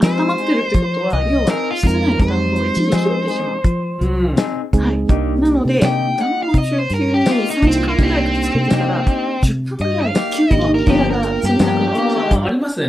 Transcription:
0.00 0.34 F3 medium
0.00 0.67 G#3 medium
0.00 0.67 C4 medium
0.00 0.26 C4 medium
0.00 0.68 D#4 medium
0.00 0.26 D#4 medium
0.00 0.68 G4 medium
0.00 1.09 C5 loud
0.00 snare loud
0.00 closed hi-hat medium
0.00 tambourine loud
0.04 0.27 G#4 medium
0.38 0.63 D#4 soft
0.38 0.62 G#4 soft
0.38 closed hi-hat medium
0.74 1.07 F3 medium
0.74 kick medium
0.74 closed hi-hat medium
1.10 1.44 C2 medium
1.10 1.47 D#5 medium
1.10 closed hi-hat medium
1.47 1.71 C4 medium
1.47 1.71 D#4 medium
1.47 1.72 G#4 medium
1.47 1.68 A#4 medium
1.47 snare medium
1.47 closed hi-hat medium
1.47 tambourine loud
1.71 1.85 F4 medium
1.83 2.16 F2 medium
1.83 2.18 G#3 medium
1.83 2.18 C4 medium
1.83 2.18 D#4 medium
1.83 2.19 F4 medium
1.83 2.21 A#4 medium
1.83 kick medium
1.83 closed hi-hat medium
2.19 2.69 F2 medium
2.19 3.57 G#3 medium
2.19 3.57 C4 medium
2.19 3.57 D#4 medium
2.19 3.57 G4 medium
2.19 4.34 C5 medium
2.19 kick loud
2.19 closed hi-hat medium
2.56 closed hi-hat medium
2.76 2.91 F3 medium
2.91 3.25 F3 medium
2.91 3.15 C4 medium
2.91 3.15 D#4 medium
2.91 3.16 G#4 medium
2.91 snare loud
2.91 closed hi-hat medium
2.91 tambourine loud
3.28 3.53 D#4 soft
3.28 3.51 G#4 medium
3.28 closed hi-hat medium
3.64 3.97 F3 medium
3.64 kick medium
3.64 closed hi-hat medium
4.01 4.33 C2 medium
4.01 closed hi-hat medium
4.37 4.60 C4 medium
4.37 4.61 D#4 medium
4.37 4.61 G#4 medium
4.37 snare loud
4.37 closed hi-hat medium
4.37 tambourine loud
4.73 5.05 C#2 medium
4.73 5.08 G#3 medium
4.73 5.08 C4 medium
4.73 5.08 D#4 medium
4.73 5.08 G#4 loud
4.73 kick medium
4.73 closed hi-hat medium
5.09 5.59 C2 medium
5.09 6.46 A#3 medium
5.09 5.33 A#3 medium
5.09 6.46 D4 medium
5.09 6.46 D#4 medium
5.09 5.33 D#4 medium
5.09 6.47 G4 medium
5.09 5.34 G4 medium
5.09 kick loud
5.09 closed hi-hat medium
5.45 closed hi-hat medium
5.65 5.80 C3 medium
5.81 6.14 C3 medium
5.81 6.05 A#3 medium
5.81 6.06 D#4 medium
5.81 6.06 G4 medium
5.81 6.19 G5 medium
5.81 snare loud
5.81 closed hi-hat medium
5.81 tambourine loud
6.18 6.43 D#4 soft
6.18 6.41 G4 medium
6.18 6.39 F#5 medium
6.18 closed hi-hat medium
6.43 6.56 F5 medium
6.54 6.86 C3 medium
6.54 kick medium
6.54 closed hi-hat medium
6.58 6.78 D#5 medium
6.78 6.92 C5 medium
6.90 7.22 G2 medium
6.90 closed hi-hat medium
6.94 7.12 A#4 loud
7.14 7.31 G4 medium
7.26 7.50 A#3 medium
7.26 7.50 D#4 medium
7.26 7.51 G4 medium
7.26 snare loud
7.26 closed hi-hat medium
7.26 tambourine loud
7.31 7.49 F4 medium
7.50 7.64 D#4 medium
7.62 7.95 C2 medium
7.62 7.97 A#3 medium
7.62 7.97 D4 medium
7.62 7.97 D#4 medium
7.62 7.97 F4 medium
7.62 kick medium
7.62 closed hi-hat medium
7.67 7.85 C4 medium
7.88 8.03 A#3 loud
7.98 8.48 C2 medium
7.98 9.35 A#3 medium
7.98 9.35 D4 medium
7.98 9.36 D#4 medium
7.98 9.36 G4 medium
7.98 kick loud
7.98 closed hi-hat medium
8.03 9.41 C4 loud
8.35 closed hi-hat medium
8.55 8.69 C3 medium
8.70 9.03 C3 medium
8.70 8.94 A#3 medium
8.70 8.95 D#4 medium
8.70 8.95 G4 medium
8.70 snare loud
8.70 closed hi-hat medium
8.70 tambourine loud
9.06 9.31 D#4 soft
9.06 9.30 G4 medium
9.06 kick medium
9.06 closed hi-hat medium
9.43 9.75 C3 medium
9.43 kick medium
9.43 closed hi-hat medium
9.79 10.11 G2 medium
9.79 10.00 D#5 medium
9.79 closed hi-hat medium
10.01 10.51 F5 medium
10.15 10.38 A#3 medium
10.15 10.39 D#4 medium
10.15 10.39 G4 medium
10.15 snare loud
10.15 closed hi-hat medium
10.15 tambourine loud
10.51 10.83 G#1 medium
10.51 10.86 A#3 medium
10.51 10.86 D4 medium
10.51 10.86 D#4 medium
10.51 10.86 G4 medium
10.51 10.70 D#5 medium
10.51 kick medium
10.51 closed hi-hat medium
10.74 10.89 A#4 medium
10.86 11.37 G1 medium
10.86 11.10 F3 medium
10.86 12.24 A#3 medium
10.86 11.11 B3 medium
10.86 12.24 B3 medium
10.86 11.11 D4 medium
10.86 12.24 D4 medium
10.86 12.24 F4 medium
10.86 11.08 G4 medium
10.86 11.11 A#4 medium
10.86 12.49 F5 medium
10.86 12.49 G5 medium
10.86 12.49 A#5 medium
10.86 kick loud
10.86 closed hi-hat medium
11.10 11.44 A#4 medium
11.23 closed hi-hat medium
11.43 11.58 G2 medium
11.43 11.96 G4 medium
11.59 11.92 G2 medium
11.59 11.83 F3 medium
11.59 11.83 B3 medium
11.59 11.83 D4 medium
11.59 11.84 A#4 medium
11.59 snare loud
11.59 closed hi-hat medium
11.59 tambourine loud
11.95 12.20 B3 soft
11.95 12.19 D4 soft
11.95 12.32 G4 medium
11.95 12.18 A#4 soft
11.95 closed hi-hat medium
12.31 12.49 G2 medium
12.31 kick medium
12.31 closed hi-hat medium

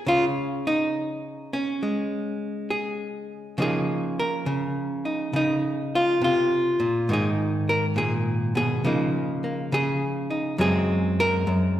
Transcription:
0.00 0.70 C#4 soft
0.07 3.54 C#3 medium
0.07 0.24 F4 medium
0.67 1.53 D#4 medium
1.53 3.58 C#4 medium
1.83 3.59 G#3 soft
2.70 3.58 G#4 medium
3.58 4.45 C#3 medium
3.58 7.05 F3 soft
3.58 7.12 A#3 soft
3.58 5.05 D#4 soft
3.62 4.18 G#4 medium
4.19 5.93 A#4 medium
4.46 5.32 C#3 medium
5.05 5.36 D#4 soft
5.33 6.21 C#3 medium
5.33 6.81 D#4 medium
5.95 6.23 F4 medium
6.21 6.79 C3 medium
6.21 7.10 F4 medium
6.80 7.09 A#2 medium
7.09 8.81 G#2 medium
7.09 8.85 D#3 soft
7.09 8.82 D#4 soft
7.13 7.29 G#4 medium
7.69 7.85 A#4 medium
7.96 8.55 A#2 medium
7.96 8.14 G#4 medium
8.55 8.84 B2 medium
8.55 9.73 G#4 medium
8.84 9.71 C#3 medium
8.84 10.57 F3 soft
8.84 9.44 A#3 soft
8.84 10.29 D#4 soft
9.44 10.59 A#3 soft
9.72 10.56 C#3 medium
9.72 10.60 G#4 medium
10.30 10.56 D#4 soft
10.58 11.46 F#2 medium
10.58 11.79 F#3 soft
10.58 11.79 G#3 soft
10.58 11.79 C4 soft
10.58 11.19 G#4 medium
11.20 11.79 A#4 medium
11.47 11.79 F#2 medium

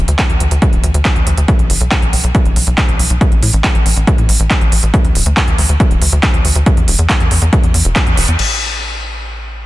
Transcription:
0.08 0.17 D2 medium
0.08 closed hi-hat medium
0.19 kick loud
0.19 clap loud
0.19 closed hi-hat soft
0.30 0.38 D2 medium
0.30 closed hi-hat soft
0.40 0.49 D2 medium
0.40 closed hi-hat medium
0.51 0.60 D2 medium
0.51 closed hi-hat soft
0.62 kick loud
0.62 closed hi-hat soft
0.73 0.81 D1 medium
0.73 closed hi-hat soft
0.84 0.92 D2 loud
0.84 closed hi-hat medium
0.94 1.03 D2 medium
0.94 closed hi-hat soft
1.05 kick loud
1.05 clap loud
1.05 closed hi-hat soft
1.16 1.24 D2 medium
1.16 closed hi-hat soft
1.27 1.35 D2 loud
1.27 closed hi-hat medium
1.38 1.46 D2 medium
1.38 closed hi-hat soft
1.48 kick loud
1.48 closed hi-hat soft
1.59 1.68 B1 medium
1.59 closed hi-hat soft
1.70 1.78 F#1 loud
1.70 open hi-hat loud
1.81 1.89 B1 medium
1.81 closed hi-hat medium
1.91 kick loud
1.91 clap loud
1.91 closed hi-hat soft
2.02 2.11 B1 medium
2.02 closed hi-hat soft
2.13 2.22 B1 medium
2.13 open hi-hat loud
2.24 2.32 B1 medium
2.24 closed hi-hat soft
2.35 kick loud
2.35 closed hi-hat soft
2.45 2.54 F#1 medium
2.45 closed hi-hat soft
2.56 2.65 B1 medium
2.56 open hi-hat loud
2.67 2.76 B1 medium
2.67 closed hi-hat soft
2.78 kick loud
2.78 clap loud
2.78 closed hi-hat soft
2.89 2.97 B1 medium
2.89 closed hi-hat soft
2.99 3.08 B1 loud
2.99 open hi-hat loud
3.10 3.19 B1 medium
3.10 closed hi-hat soft
3.21 kick loud
3.21 closed hi-hat medium
3.32 3.40 A1 medium
3.32 closed hi-hat soft
3.43 3.51 A2 loud
3.43 open hi-hat loud
3.53 3.62 A1 medium
3.53 closed hi-hat medium
3.64 kick loud
3.64 clap loud
3.64 closed hi-hat medium
3.75 3.84 A1 medium
3.75 closed hi-hat soft
3.86 3.94 A1 loud
3.86 open hi-hat loud
3.97 4.05 A1 medium
3.97 closed hi-hat medium
4.07 kick loud
4.07 closed hi-hat medium
4.18 4.27 A2 medium
4.18 closed hi-hat soft
4.29 4.37 A1 loud
4.29 open hi-hat loud
4.40 4.48 A1 medium
4.40 closed hi-hat medium
4.51 kick loud
4.51 clap loud
4.51 closed hi-hat medium
4.61 4.70 A1 medium
4.61 closed hi-hat soft
4.72 4.81 A1 loud
4.72 open hi-hat loud
4.83 4.91 A1 medium
4.83 closed hi-hat medium
4.94 kick loud
4.94 closed hi-hat medium
5.05 5.13 D2 medium
5.05 closed hi-hat soft
5.15 5.24 D1 loud
5.15 open hi-hat loud
5.26 5.35 D2 medium
5.26 closed hi-hat medium
5.37 kick loud
5.37 clap loud
5.37 closed hi-hat medium
5.48 5.56 D2 medium
5.48 closed hi-hat soft
5.58 5.67 D2 loud
5.58 open hi-hat loud
5.69 5.78 D2 medium
5.69 closed hi-hat medium
5.80 kick loud
5.80 closed hi-hat medium
5.91 5.99 D1 medium
5.91 closed hi-hat soft
6.02 6.10 D2 medium
6.02 open hi-hat loud
6.12 6.21 D2 medium
6.12 closed hi-hat medium
6.23 kick loud
6.23 clap loud
6.23 closed hi-hat medium
6.34 6.43 D2 medium
6.34 closed hi-hat soft
6.45 6.53 D2 loud
6.45 open hi-hat loud
6.56 6.64 D2 medium
6.56 closed hi-hat medium
6.66 kick loud
6.66 closed hi-hat medium
6.77 6.86 E2 medium
6.77 closed hi-hat soft
6.88 6.96 E1 loud
6.88 open hi-hat loud
6.99 7.07 E2 medium
6.99 closed hi-hat medium
7.10 kick loud
7.10 clap loud
7.10 closed hi-hat medium
7.20 7.29 E2 medium
7.20 closed hi-hat soft
7.31 7.40 E2 medium
7.31 open hi-hat loud
7.42 7.50 E2 medium
7.42 closed hi-hat medium
7.53 kick loud
7.53 closed hi-hat medium
7.63 7.72 E2 medium
7.63 closed hi-hat soft
7.74 7.83 E2 medium
7.74 open hi-hat loud
7.85 7.94 E1 medium
7.85 closed hi-hat medium
7.96 kick loud
7.96 clap loud
7.96 closed hi-hat medium
8.07 8.15 E2 medium
8.07 closed hi-hat soft
8.17 8.26 E1 loud
8.17 open hi-hat loud
8.28 8.37 E2 medium
8.28 closed hi-hat medium
8.39 9.66 A1 medium
8.39 crash medium

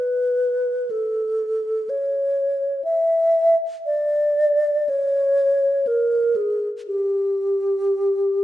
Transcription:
0.00 0.92 B4 soft
0.90 1.91 A4 soft
1.89 2.84 C#5 soft
2.84 3.55 E5 medium
3.86 4.91 D5 medium
4.89 5.89 C#5 medium
5.87 6.37 A#4 medium
6.36 6.68 G#4 soft
6.87 8.44 G4 soft

